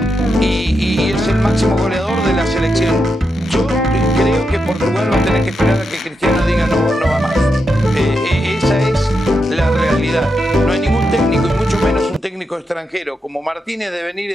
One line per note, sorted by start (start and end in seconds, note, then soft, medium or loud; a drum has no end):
0.00 0.53 G1 loud
0.00 0.31 B3 medium
0.00 high conga soft
0.00 long guiro medium
0.19 0.24 B3 medium
0.19 0.24 D4 medium
0.19 0.25 F4 medium
0.19 high conga medium
0.31 0.45 A3 medium
0.31 0.57 B3 medium
0.31 0.57 D4 medium
0.31 high conga medium
0.31 short guiro medium
0.35 0.57 A4 medium
0.51 short guiro medium
0.66 0.92 D2 medium
0.66 high conga medium
0.66 long guiro medium
0.82 high conga medium
0.97 1.24 G1 medium
0.97 1.04 B3 medium
0.97 1.04 D4 medium
0.97 1.04 A4 medium
0.97 low conga medium
0.97 short guiro medium
1.13 1.74 A3 medium
1.13 1.25 B3 medium
1.13 1.25 D4 medium
1.13 1.26 E4 medium
1.13 low conga medium
1.13 short guiro medium
1.29 1.81 A1 loud
1.29 high conga soft
1.29 high timbale medium
1.29 long guiro medium
1.44 1.51 C4 medium
1.44 1.52 E4 medium
1.44 1.52 A4 medium
1.44 high conga medium
1.61 1.84 C4 medium
1.61 1.85 E4 medium
1.61 1.85 A4 loud
1.61 high conga medium
1.61 high timbale medium
1.61 short guiro medium
1.74 1.96 G3 medium
1.74 high timbale medium
1.74 short guiro medium
1.91 2.20 E2 medium
1.91 1.96 B3 medium
1.91 high conga soft
1.91 high timbale medium
1.91 long guiro medium
2.08 2.39 C4 medium
2.08 high conga medium
2.25 2.51 A1 medium
2.25 2.31 C4 medium
2.25 2.31 E4 medium
2.25 2.31 G4 medium
2.25 high conga medium
2.25 high timbale medium
2.25 low timbale medium
2.25 short guiro medium
2.40 2.53 C4 medium
2.40 3.01 E4 loud
2.40 2.53 E4 medium
2.40 2.54 A4 medium
2.40 high timbale medium
2.40 short guiro medium
2.57 3.09 A1 loud
2.57 high conga soft
2.57 high timbale medium
2.57 long guiro medium
2.74 2.79 C4 medium
2.74 2.80 E4 medium
2.74 2.80 G4 medium
2.88 3.12 C4 medium
2.88 3.12 E4 medium
2.88 3.12 A4 medium
2.88 high conga medium
2.88 high timbale medium
2.88 short guiro medium
3.05 high timbale medium
3.05 short guiro medium
3.20 3.47 E2 loud
3.20 high conga soft
3.20 high timbale medium
3.20 long guiro medium
3.36 high conga medium
3.52 3.78 A1 medium
3.52 3.59 C4 medium
3.52 3.59 E4 medium
3.52 3.59 A4 medium
3.52 high conga medium
3.52 high timbale medium
3.52 low timbale medium
3.52 short guiro medium
3.69 3.81 C4 medium
3.69 4.35 C4 medium
3.69 3.81 E4 medium
3.69 3.81 C5 medium
3.69 high timbale medium
3.69 short guiro medium
3.84 4.36 A1 loud
3.84 high conga soft
3.84 high timbale medium
3.84 long guiro medium
4.00 4.07 C4 medium
4.00 4.07 E4 medium
4.00 4.07 A4 medium
4.00 high conga medium
4.16 4.39 C4 medium
4.16 4.39 E4 medium
4.16 4.40 A4 medium
4.16 high conga medium
4.16 high timbale medium
4.16 short guiro medium
4.33 4.51 D4 medium
4.33 high timbale medium
4.33 short guiro medium
4.48 4.75 E2 medium
4.48 4.66 E4 loud
4.48 high conga soft
4.48 high timbale medium
4.48 long guiro medium
4.64 4.71 D4 medium
4.64 high conga medium
4.80 5.07 A1 medium
4.80 4.86 C4 medium
4.80 4.86 E4 medium
4.80 4.98 E4 loud
4.80 4.87 B4 medium
4.80 high conga medium
4.80 high timbale medium
4.80 low timbale medium
4.80 short guiro medium
4.96 5.11 A3 medium
4.96 5.08 C4 medium
4.96 5.08 E4 medium
4.96 5.08 C5 medium
4.96 high timbale medium
4.96 short guiro medium
5.11 5.25 A1 loud
5.11 5.23 A3 medium
5.11 5.23 C4 loud
5.11 5.23 C4 medium
5.11 5.23 E4 loud
5.11 5.23 E4 medium
5.11 5.23 A4 medium
5.11 high conga medium
5.11 high timbale medium
5.11 long guiro loud
5.27 5.40 A1 medium
5.27 5.39 A3 medium
5.27 5.39 C4 medium
5.27 5.39 E4 medium
5.27 5.39 A4 medium
5.27 high conga loud
5.27 high timbale medium
5.27 long guiro medium
5.59 5.72 A1 loud
5.59 5.71 A3 medium
5.59 5.71 C4 medium
5.59 5.71 E4 medium
5.59 5.71 E4 loud
5.59 5.71 A4 medium
5.59 high conga medium
5.59 high timbale medium
5.59 long guiro loud
6.23 6.36 A1 medium
6.23 6.34 A3 medium
6.23 6.34 C4 medium
6.23 6.35 C4 medium
6.23 6.34 E4 medium
6.23 6.35 E4 medium
6.23 6.35 A4 medium
6.23 6.90 C5 medium
6.23 high conga medium
6.23 high timbale loud
6.23 long guiro loud
6.39 6.65 A1 medium
6.39 cowbell loud
6.39 high conga soft
6.39 long guiro medium
6.55 high conga medium
6.71 6.85 A1 medium
6.71 6.94 C4 medium
6.71 6.94 E4 medium
6.71 6.94 A4 medium
6.71 cowbell medium
6.71 high conga medium
6.71 short guiro medium
6.88 7.03 D5 medium
6.88 short guiro medium
7.03 7.30 E2 medium
7.03 7.19 E5 loud
7.03 cowbell medium
7.03 high conga soft
7.03 low conga medium
7.03 long guiro medium
7.19 7.32 D5 medium
7.19 high conga medium
7.31 7.35 E5 medium
7.31 cowbell medium
7.31 low timbale medium
7.35 7.61 C2 medium
7.35 7.58 C4 medium
7.35 7.58 E4 medium
7.35 7.58 B4 medium
7.35 7.49 D5 medium
7.35 high conga medium
7.35 short guiro medium
7.51 7.58 D5 medium
7.51 short guiro medium
7.67 7.93 A1 loud
7.67 7.84 C5 medium
7.67 cowbell loud
7.67 high conga soft
7.67 low conga medium
7.67 long guiro medium
7.83 8.13 A4 medium
7.83 high conga medium
7.98 8.12 A1 medium
7.98 8.21 C4 medium
7.98 8.22 E4 medium
7.98 8.22 G4 medium
7.98 cowbell medium
7.98 high conga medium
7.98 short guiro medium
8.15 8.31 C5 medium
8.15 short guiro medium
8.31 8.57 E2 loud
8.31 8.46 A4 medium
8.31 cowbell medium
8.31 high conga soft
8.31 low conga medium
8.31 long guiro medium
8.47 8.69 A4 medium
8.62 8.89 C2 medium
8.62 8.85 C4 medium
8.62 8.85 E4 medium
8.62 8.86 A4 medium
8.62 cowbell medium
8.62 high conga medium
8.62 low conga medium
8.62 low timbale medium
8.62 short guiro medium
8.79 9.39 A4 medium
8.79 short guiro medium
8.94 9.20 G1 medium
8.94 cowbell loud
8.94 high conga soft
8.94 long guiro medium
9.10 high conga medium
9.26 9.39 G1 medium
9.26 9.49 B3 medium
9.26 9.50 D4 medium
9.26 9.50 G4 loud
9.26 cowbell medium
9.26 high conga medium
9.26 short guiro medium
9.42 short guiro medium
9.58 9.84 D2 medium
9.58 9.74 B4 medium
9.58 cowbell medium
9.58 high conga soft
9.58 low conga medium
9.58 long guiro medium
9.74 9.90 C5 medium
9.74 high conga medium
9.89 10.16 B1 medium
9.89 10.13 B3 medium
9.89 10.13 D4 medium
9.89 10.13 G4 medium
9.89 9.97 D5 loud
9.89 cowbell medium
9.89 high conga medium
9.89 low timbale medium
9.89 short guiro medium
10.06 10.66 B4 medium
10.06 short guiro medium
10.22 10.48 G1 medium
10.22 cowbell loud
10.22 high conga soft
10.22 long guiro medium
10.38 10.55 E4 medium
10.54 10.67 G1 medium
10.54 10.76 B3 medium
10.54 10.77 D4 medium
10.54 10.88 D4 medium
10.54 10.77 G4 loud
10.54 cowbell medium
10.54 high conga medium
10.54 short guiro medium
10.71 short guiro medium
10.85 11.11 D2 medium
10.85 11.23 G4 medium
10.85 cowbell medium
10.85 high conga soft
10.85 low conga medium
10.85 long guiro medium
11.02 high conga loud
11.18 11.44 B1 medium
11.18 11.40 B3 medium
11.18 11.41 D4 medium
11.18 11.41 E4 loud
11.18 cowbell medium
11.18 high conga medium
11.18 short guiro medium
11.33 12.09 A4 medium
11.33 low conga medium
11.33 short guiro medium
11.50 11.75 A1 loud
11.50 cowbell loud
11.50 high conga soft
11.50 long guiro medium
11.67 high conga medium
11.82 11.95 A1 medium
11.82 12.04 C4 medium
11.82 12.04 E4 medium
11.82 12.05 A4 loud
11.82 cowbell medium
11.82 high conga medium
11.82 short guiro medium
11.98 short guiro medium
12.13 12.16 E2 medium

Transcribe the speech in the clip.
Y, y- y es el máximo goleador de la selección. Yo creo que Portugal va a tener que esperar a que Cristiano diga no, no va más. Eh, eh, esa es la realidad. No hay ningún técnico, y mucho menos un técnico extranjero, como Martínez, de venir y